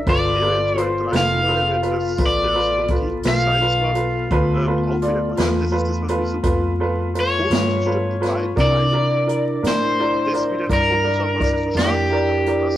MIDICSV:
0, 0, Header, 1, 6, 480
1, 0, Start_track
1, 0, Tempo, 709220
1, 38, Time_signature, 12, 3, 24, 8
1, 8637, End_track
2, 0, Start_track
2, 0, Title_t, "Overdriven electric guitar"
2, 0, Program_c, 0, 29
2, 64, Note_on_c, 0, 74, 87
2, 538, Note_off_c, 0, 74, 0
2, 538, Note_on_c, 0, 72, 87
2, 742, Note_off_c, 0, 72, 0
2, 794, Note_on_c, 0, 77, 77
2, 1515, Note_off_c, 0, 77, 0
2, 1530, Note_on_c, 0, 74, 81
2, 1955, Note_off_c, 0, 74, 0
2, 2222, Note_on_c, 0, 77, 92
2, 3621, Note_off_c, 0, 77, 0
2, 4874, Note_on_c, 0, 73, 66
2, 5823, Note_off_c, 0, 73, 0
2, 5826, Note_on_c, 0, 74, 81
2, 6546, Note_off_c, 0, 74, 0
2, 6549, Note_on_c, 0, 72, 71
2, 7226, Note_off_c, 0, 72, 0
2, 7264, Note_on_c, 0, 70, 78
2, 7968, Note_off_c, 0, 70, 0
2, 7971, Note_on_c, 0, 67, 66
2, 8637, Note_off_c, 0, 67, 0
2, 8637, End_track
3, 0, Start_track
3, 0, Title_t, "Upright piano"
3, 0, Program_c, 1, 0
3, 48, Note_on_c, 1, 71, 71
3, 49, Note_on_c, 1, 65, 62
3, 49, Note_on_c, 1, 69, 58
3, 223, Note_off_c, 1, 65, 0
3, 223, Note_off_c, 1, 69, 0
3, 223, Note_off_c, 1, 71, 0
3, 279, Note_on_c, 1, 65, 46
3, 282, Note_on_c, 1, 69, 46
3, 286, Note_on_c, 1, 71, 52
3, 458, Note_off_c, 1, 65, 0
3, 459, Note_off_c, 1, 69, 0
3, 461, Note_off_c, 1, 71, 0
3, 515, Note_on_c, 1, 65, 43
3, 521, Note_on_c, 1, 69, 37
3, 524, Note_on_c, 1, 71, 48
3, 696, Note_off_c, 1, 65, 0
3, 699, Note_off_c, 1, 69, 0
3, 700, Note_off_c, 1, 71, 0
3, 752, Note_on_c, 1, 65, 51
3, 757, Note_on_c, 1, 69, 48
3, 759, Note_on_c, 1, 71, 57
3, 934, Note_off_c, 1, 65, 0
3, 936, Note_off_c, 1, 69, 0
3, 937, Note_off_c, 1, 71, 0
3, 999, Note_on_c, 1, 65, 49
3, 1004, Note_on_c, 1, 69, 48
3, 1006, Note_on_c, 1, 71, 54
3, 1177, Note_off_c, 1, 65, 0
3, 1180, Note_off_c, 1, 69, 0
3, 1181, Note_off_c, 1, 71, 0
3, 1233, Note_on_c, 1, 65, 54
3, 1235, Note_on_c, 1, 69, 45
3, 1238, Note_on_c, 1, 71, 54
3, 1414, Note_off_c, 1, 65, 0
3, 1415, Note_off_c, 1, 69, 0
3, 1417, Note_off_c, 1, 71, 0
3, 1472, Note_on_c, 1, 65, 47
3, 1480, Note_on_c, 1, 69, 43
3, 1483, Note_on_c, 1, 71, 55
3, 1654, Note_off_c, 1, 65, 0
3, 1658, Note_off_c, 1, 69, 0
3, 1659, Note_off_c, 1, 71, 0
3, 1722, Note_on_c, 1, 69, 41
3, 1723, Note_on_c, 1, 65, 53
3, 1730, Note_on_c, 1, 71, 57
3, 1899, Note_off_c, 1, 65, 0
3, 1899, Note_off_c, 1, 69, 0
3, 1902, Note_off_c, 1, 71, 0
3, 1962, Note_on_c, 1, 69, 36
3, 1963, Note_on_c, 1, 65, 43
3, 1967, Note_on_c, 1, 71, 51
3, 2138, Note_off_c, 1, 69, 0
3, 2139, Note_off_c, 1, 65, 0
3, 2141, Note_off_c, 1, 71, 0
3, 2196, Note_on_c, 1, 65, 44
3, 2200, Note_on_c, 1, 69, 41
3, 2201, Note_on_c, 1, 71, 48
3, 2375, Note_off_c, 1, 65, 0
3, 2378, Note_off_c, 1, 69, 0
3, 2378, Note_off_c, 1, 71, 0
3, 2441, Note_on_c, 1, 65, 50
3, 2447, Note_on_c, 1, 69, 47
3, 2452, Note_on_c, 1, 71, 57
3, 2618, Note_off_c, 1, 65, 0
3, 2621, Note_off_c, 1, 69, 0
3, 2623, Note_off_c, 1, 71, 0
3, 2667, Note_on_c, 1, 65, 47
3, 2672, Note_on_c, 1, 69, 40
3, 2677, Note_on_c, 1, 71, 51
3, 2851, Note_off_c, 1, 65, 0
3, 2853, Note_off_c, 1, 69, 0
3, 2856, Note_off_c, 1, 71, 0
3, 2917, Note_on_c, 1, 65, 74
3, 2918, Note_on_c, 1, 69, 67
3, 2923, Note_on_c, 1, 71, 86
3, 3096, Note_off_c, 1, 65, 0
3, 3096, Note_off_c, 1, 69, 0
3, 3099, Note_off_c, 1, 71, 0
3, 3156, Note_on_c, 1, 65, 62
3, 3165, Note_on_c, 1, 69, 52
3, 3165, Note_on_c, 1, 71, 63
3, 3335, Note_off_c, 1, 65, 0
3, 3340, Note_off_c, 1, 69, 0
3, 3340, Note_off_c, 1, 71, 0
3, 3397, Note_on_c, 1, 65, 55
3, 3399, Note_on_c, 1, 69, 52
3, 3402, Note_on_c, 1, 74, 61
3, 3576, Note_off_c, 1, 65, 0
3, 3577, Note_off_c, 1, 69, 0
3, 3578, Note_off_c, 1, 74, 0
3, 3632, Note_on_c, 1, 65, 58
3, 3637, Note_on_c, 1, 69, 50
3, 3641, Note_on_c, 1, 71, 68
3, 3813, Note_off_c, 1, 65, 0
3, 3816, Note_off_c, 1, 69, 0
3, 3818, Note_off_c, 1, 71, 0
3, 3867, Note_on_c, 1, 65, 57
3, 3870, Note_on_c, 1, 69, 51
3, 3871, Note_on_c, 1, 71, 67
3, 4051, Note_off_c, 1, 65, 0
3, 4052, Note_off_c, 1, 69, 0
3, 4053, Note_off_c, 1, 71, 0
3, 4119, Note_on_c, 1, 65, 61
3, 4120, Note_on_c, 1, 69, 55
3, 4125, Note_on_c, 1, 71, 68
3, 4297, Note_off_c, 1, 65, 0
3, 4297, Note_off_c, 1, 69, 0
3, 4300, Note_off_c, 1, 71, 0
3, 4352, Note_on_c, 1, 65, 62
3, 4355, Note_on_c, 1, 71, 65
3, 4356, Note_on_c, 1, 69, 52
3, 4533, Note_off_c, 1, 65, 0
3, 4535, Note_off_c, 1, 71, 0
3, 4536, Note_off_c, 1, 69, 0
3, 4602, Note_on_c, 1, 65, 58
3, 4602, Note_on_c, 1, 69, 53
3, 4608, Note_on_c, 1, 71, 65
3, 4778, Note_off_c, 1, 65, 0
3, 4778, Note_off_c, 1, 69, 0
3, 4782, Note_off_c, 1, 71, 0
3, 4832, Note_on_c, 1, 65, 41
3, 4835, Note_on_c, 1, 69, 42
3, 4840, Note_on_c, 1, 71, 49
3, 5014, Note_off_c, 1, 65, 0
3, 5015, Note_off_c, 1, 69, 0
3, 5018, Note_off_c, 1, 71, 0
3, 5077, Note_on_c, 1, 65, 45
3, 5083, Note_on_c, 1, 69, 39
3, 5086, Note_on_c, 1, 71, 46
3, 5256, Note_off_c, 1, 65, 0
3, 5259, Note_off_c, 1, 69, 0
3, 5261, Note_off_c, 1, 71, 0
3, 5316, Note_on_c, 1, 65, 53
3, 5323, Note_on_c, 1, 69, 44
3, 5323, Note_on_c, 1, 71, 60
3, 5496, Note_off_c, 1, 65, 0
3, 5499, Note_off_c, 1, 69, 0
3, 5499, Note_off_c, 1, 71, 0
3, 5553, Note_on_c, 1, 65, 55
3, 5557, Note_on_c, 1, 69, 49
3, 5562, Note_on_c, 1, 71, 66
3, 5735, Note_off_c, 1, 65, 0
3, 5736, Note_off_c, 1, 69, 0
3, 5739, Note_off_c, 1, 71, 0
3, 5793, Note_on_c, 1, 70, 53
3, 5794, Note_on_c, 1, 64, 56
3, 5798, Note_on_c, 1, 74, 69
3, 5975, Note_off_c, 1, 64, 0
3, 5975, Note_off_c, 1, 70, 0
3, 5977, Note_off_c, 1, 74, 0
3, 6043, Note_on_c, 1, 64, 50
3, 6044, Note_on_c, 1, 70, 48
3, 6046, Note_on_c, 1, 74, 51
3, 6219, Note_off_c, 1, 64, 0
3, 6220, Note_off_c, 1, 70, 0
3, 6221, Note_off_c, 1, 74, 0
3, 6273, Note_on_c, 1, 64, 39
3, 6274, Note_on_c, 1, 70, 41
3, 6280, Note_on_c, 1, 74, 53
3, 6455, Note_off_c, 1, 64, 0
3, 6455, Note_off_c, 1, 70, 0
3, 6458, Note_off_c, 1, 74, 0
3, 6516, Note_on_c, 1, 64, 51
3, 6516, Note_on_c, 1, 70, 43
3, 6522, Note_on_c, 1, 74, 54
3, 6696, Note_off_c, 1, 64, 0
3, 6696, Note_off_c, 1, 70, 0
3, 6699, Note_off_c, 1, 74, 0
3, 6764, Note_on_c, 1, 64, 53
3, 6765, Note_on_c, 1, 74, 55
3, 6767, Note_on_c, 1, 70, 47
3, 6940, Note_off_c, 1, 64, 0
3, 6941, Note_off_c, 1, 74, 0
3, 6942, Note_off_c, 1, 70, 0
3, 6995, Note_on_c, 1, 64, 54
3, 6995, Note_on_c, 1, 70, 42
3, 6997, Note_on_c, 1, 74, 58
3, 7176, Note_off_c, 1, 64, 0
3, 7176, Note_off_c, 1, 70, 0
3, 7177, Note_off_c, 1, 74, 0
3, 7231, Note_on_c, 1, 64, 49
3, 7235, Note_on_c, 1, 70, 43
3, 7239, Note_on_c, 1, 74, 52
3, 7414, Note_off_c, 1, 64, 0
3, 7416, Note_off_c, 1, 70, 0
3, 7418, Note_off_c, 1, 74, 0
3, 7464, Note_on_c, 1, 64, 50
3, 7470, Note_on_c, 1, 70, 45
3, 7473, Note_on_c, 1, 74, 52
3, 7650, Note_off_c, 1, 64, 0
3, 7654, Note_off_c, 1, 70, 0
3, 7655, Note_off_c, 1, 74, 0
3, 7712, Note_on_c, 1, 64, 40
3, 7715, Note_on_c, 1, 70, 37
3, 7719, Note_on_c, 1, 74, 53
3, 7895, Note_off_c, 1, 64, 0
3, 7896, Note_off_c, 1, 70, 0
3, 7898, Note_off_c, 1, 74, 0
3, 7951, Note_on_c, 1, 64, 44
3, 7953, Note_on_c, 1, 70, 39
3, 7959, Note_on_c, 1, 74, 44
3, 8134, Note_off_c, 1, 64, 0
3, 8135, Note_off_c, 1, 70, 0
3, 8138, Note_off_c, 1, 74, 0
3, 8197, Note_on_c, 1, 64, 52
3, 8202, Note_on_c, 1, 70, 54
3, 8207, Note_on_c, 1, 74, 61
3, 8377, Note_off_c, 1, 64, 0
3, 8380, Note_off_c, 1, 70, 0
3, 8382, Note_off_c, 1, 74, 0
3, 8435, Note_on_c, 1, 64, 47
3, 8438, Note_on_c, 1, 70, 43
3, 8444, Note_on_c, 1, 74, 51
3, 8616, Note_off_c, 1, 64, 0
3, 8618, Note_off_c, 1, 70, 0
3, 8621, Note_off_c, 1, 74, 0
3, 8637, End_track
4, 0, Start_track
4, 0, Title_t, "Tonewheel organ"
4, 0, Program_c, 2, 16
4, 57, Note_on_c, 2, 69, 59
4, 58, Note_on_c, 2, 65, 62
4, 59, Note_on_c, 2, 59, 58
4, 2897, Note_off_c, 2, 69, 0
4, 2898, Note_off_c, 2, 59, 0
4, 2898, Note_off_c, 2, 65, 0
4, 2928, Note_on_c, 2, 57, 51
4, 2935, Note_on_c, 2, 65, 58
4, 2937, Note_on_c, 2, 59, 57
4, 5775, Note_off_c, 2, 57, 0
4, 5779, Note_off_c, 2, 65, 0
4, 5780, Note_off_c, 2, 59, 0
4, 5804, Note_on_c, 2, 70, 51
4, 5805, Note_on_c, 2, 62, 60
4, 5808, Note_on_c, 2, 64, 53
4, 8637, Note_off_c, 2, 62, 0
4, 8637, Note_off_c, 2, 64, 0
4, 8637, Note_off_c, 2, 70, 0
4, 8637, End_track
5, 0, Start_track
5, 0, Title_t, "Fingered electric bass"
5, 0, Program_c, 3, 33
5, 42, Note_on_c, 3, 31, 73
5, 737, Note_off_c, 3, 31, 0
5, 762, Note_on_c, 3, 29, 83
5, 1457, Note_off_c, 3, 29, 0
5, 1482, Note_on_c, 3, 33, 83
5, 2176, Note_off_c, 3, 33, 0
5, 2198, Note_on_c, 3, 35, 77
5, 2895, Note_off_c, 3, 35, 0
5, 2913, Note_on_c, 3, 38, 69
5, 3612, Note_off_c, 3, 38, 0
5, 3643, Note_on_c, 3, 40, 79
5, 4337, Note_off_c, 3, 40, 0
5, 4358, Note_on_c, 3, 41, 82
5, 5055, Note_off_c, 3, 41, 0
5, 5077, Note_on_c, 3, 43, 85
5, 5775, Note_off_c, 3, 43, 0
5, 5802, Note_on_c, 3, 48, 67
5, 6498, Note_off_c, 3, 48, 0
5, 6520, Note_on_c, 3, 45, 82
5, 7217, Note_off_c, 3, 45, 0
5, 7239, Note_on_c, 3, 43, 74
5, 7937, Note_off_c, 3, 43, 0
5, 7951, Note_on_c, 3, 41, 85
5, 8637, Note_off_c, 3, 41, 0
5, 8637, End_track
6, 0, Start_track
6, 0, Title_t, "Drums"
6, 44, Note_on_c, 9, 42, 76
6, 46, Note_on_c, 9, 36, 96
6, 112, Note_off_c, 9, 42, 0
6, 113, Note_off_c, 9, 36, 0
6, 525, Note_on_c, 9, 42, 62
6, 593, Note_off_c, 9, 42, 0
6, 763, Note_on_c, 9, 42, 67
6, 778, Note_on_c, 9, 38, 87
6, 830, Note_off_c, 9, 42, 0
6, 846, Note_off_c, 9, 38, 0
6, 1238, Note_on_c, 9, 42, 47
6, 1306, Note_off_c, 9, 42, 0
6, 1474, Note_on_c, 9, 42, 71
6, 1478, Note_on_c, 9, 36, 80
6, 1542, Note_off_c, 9, 42, 0
6, 1546, Note_off_c, 9, 36, 0
6, 1950, Note_on_c, 9, 42, 50
6, 1955, Note_on_c, 9, 36, 70
6, 2018, Note_off_c, 9, 42, 0
6, 2023, Note_off_c, 9, 36, 0
6, 2187, Note_on_c, 9, 42, 74
6, 2203, Note_on_c, 9, 38, 84
6, 2255, Note_off_c, 9, 42, 0
6, 2270, Note_off_c, 9, 38, 0
6, 2673, Note_on_c, 9, 42, 55
6, 2740, Note_off_c, 9, 42, 0
6, 2915, Note_on_c, 9, 42, 59
6, 2916, Note_on_c, 9, 36, 87
6, 2983, Note_off_c, 9, 36, 0
6, 2983, Note_off_c, 9, 42, 0
6, 3397, Note_on_c, 9, 42, 59
6, 3464, Note_off_c, 9, 42, 0
6, 3635, Note_on_c, 9, 42, 68
6, 3650, Note_on_c, 9, 38, 101
6, 3703, Note_off_c, 9, 42, 0
6, 3718, Note_off_c, 9, 38, 0
6, 4115, Note_on_c, 9, 42, 58
6, 4183, Note_off_c, 9, 42, 0
6, 4354, Note_on_c, 9, 42, 82
6, 4356, Note_on_c, 9, 36, 77
6, 4422, Note_off_c, 9, 42, 0
6, 4424, Note_off_c, 9, 36, 0
6, 4839, Note_on_c, 9, 42, 58
6, 4906, Note_off_c, 9, 42, 0
6, 5078, Note_on_c, 9, 42, 76
6, 5094, Note_on_c, 9, 38, 101
6, 5146, Note_off_c, 9, 42, 0
6, 5162, Note_off_c, 9, 38, 0
6, 5566, Note_on_c, 9, 42, 55
6, 5582, Note_on_c, 9, 38, 32
6, 5634, Note_off_c, 9, 42, 0
6, 5650, Note_off_c, 9, 38, 0
6, 5801, Note_on_c, 9, 36, 88
6, 5804, Note_on_c, 9, 42, 65
6, 5869, Note_off_c, 9, 36, 0
6, 5872, Note_off_c, 9, 42, 0
6, 6286, Note_on_c, 9, 42, 54
6, 6353, Note_off_c, 9, 42, 0
6, 6525, Note_on_c, 9, 42, 71
6, 6541, Note_on_c, 9, 38, 92
6, 6593, Note_off_c, 9, 42, 0
6, 6609, Note_off_c, 9, 38, 0
6, 6998, Note_on_c, 9, 42, 49
6, 7065, Note_off_c, 9, 42, 0
6, 7239, Note_on_c, 9, 36, 74
6, 7242, Note_on_c, 9, 42, 74
6, 7307, Note_off_c, 9, 36, 0
6, 7310, Note_off_c, 9, 42, 0
6, 7718, Note_on_c, 9, 36, 62
6, 7720, Note_on_c, 9, 42, 53
6, 7735, Note_on_c, 9, 38, 29
6, 7785, Note_off_c, 9, 36, 0
6, 7788, Note_off_c, 9, 42, 0
6, 7803, Note_off_c, 9, 38, 0
6, 7962, Note_on_c, 9, 42, 67
6, 7977, Note_on_c, 9, 38, 97
6, 8029, Note_off_c, 9, 42, 0
6, 8045, Note_off_c, 9, 38, 0
6, 8434, Note_on_c, 9, 42, 60
6, 8501, Note_off_c, 9, 42, 0
6, 8637, End_track
0, 0, End_of_file